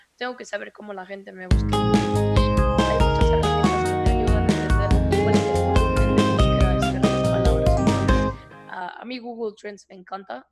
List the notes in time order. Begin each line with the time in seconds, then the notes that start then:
1.51 G#1 G#2, kick, closed hi-hat
1.73 C4 G#4, closed hi-hat
1.82 A#1
1.94 G#4, snare, closed hi-hat
2.14 G#1 D#4, closed hi-hat
2.36 G#3 C5, kick, closed hi-hat
2.57 C2 G#4, kick, closed hi-hat
2.78 C2 D#4 C5, snare, closed hi-hat
3.00 C#2 G#4 A#4, kick, closed hi-hat
3.21 D#2 D#3, kick, closed hi-hat
3.42 A#3 G#4, snare, closed hi-hat
3.63 F#4, snare, closed hi-hat
3.84 F#2 D#4, closed hi-hat
4.06 A#3, kick, closed hi-hat
4.27 F2 F#4, kick, closed hi-hat
4.49 D#2 D#4, snare, closed hi-hat
4.69 G#1 F#4, kick, closed hi-hat
4.90 F2 C3 D#3 G#3 C4 G#4, kick, closed hi-hat
5.11 G#3 G#4, snare, closed hi-hat
5.23 G2
5.33 D#3 G#3 C4 F4 G#4, snare, closed hi-hat
5.54 F2 C4, closed hi-hat
5.64 D#3 G#3 C4 G#4
5.76 D#3 C5, kick, closed hi-hat
5.96 G#2 F4, kick, closed hi-hat
6.08 F2 C3 D#3 G#3 C4 G#4
6.18 G#2 C4 C5, snare, closed hi-hat
6.29 F2 C3 D#3 G#3 C4 G#4
6.39 C2 C3 G3 C4 D#4 G4 D#5, kick, closed hi-hat
6.60 C2 C3, kick, closed hi-hat
6.81 C4 F5, snare, closed hi-hat
7.03 G3 C4 D#4 G4 D#5, snare, closed hi-hat
7.24 A#1 D#4, closed hi-hat
7.35 C4 D#4 G4
7.45 D#3, kick, closed hi-hat
7.66 G#1 F4, kick, closed hi-hat
7.77 C3 G3 C4 D#4 G4
7.87 G1 D#4, snare, closed hi-hat
7.98 C3 G3 C4 D#4 G4
8.08 G#1 G#2 D#3 G#3 C4 D#4 G#4 C5, kick, crash